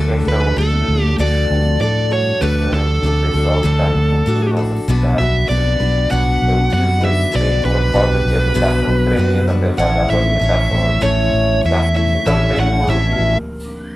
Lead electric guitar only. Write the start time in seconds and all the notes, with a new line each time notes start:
0.28 B4
0.58 A4
1.02 G4
1.20 D5
1.81 D5
2.13 C#5
2.41 B4
2.74 A4
5.18 E5
5.49 D5
6.11 F#5
6.73 F#5
7.04 E5
7.36 D5
7.65 B4
9.78 F#5
10.10 E5
11.03 C#5
11.66 E5
11.96 E5
12.27 E5
12.60 F#5
12.90 E5